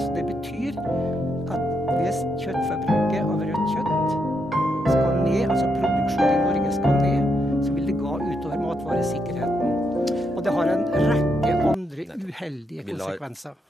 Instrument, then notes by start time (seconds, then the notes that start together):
grand piano
Already playing: C#2 C#3 G#3 C#4 G#4 C#5 F5 G5 G#5
0.17 F4
0.52 G#3
0.77 F5
0.85 F1 F2 A4 C5 E5
1.20 C3
1.53 A3 F5
1.88 C3 A4 C5 F5
2.21 C4
2.54 C3 G5
2.88 G#1 G#2 C5 D#5 G#5
3.22 D#3
3.54 G#3 A#5
3.86 D#3 A#5
3.90 D#5
4.22 C4
4.52 D#3 C6
4.85 C2 C3 G4 C5 E5
5.19 G3
5.50 C4 F5
5.84 G3 F5
6.17 D4 C5 D5 G5
6.50 G3
6.84 C#2 C#3 G#4 C#5 F5
7.19 G#3
7.51 C#4
7.85 G#3
8.20 F4 G#5
8.52 G#3 F4 F5
8.88 A#1 A#2 G4 C5 D5 G5
9.26 F3
9.42 F4 F5
9.60 A#3 D4 D5
9.95 F3 C4 F4 C5
10.45 D4 D5
10.61 E4 E5
10.93 D1 D2 D5
10.97 D4 F4 A4
11.28 A2
11.43 F5
11.48 F4
11.60 D3 E4 E5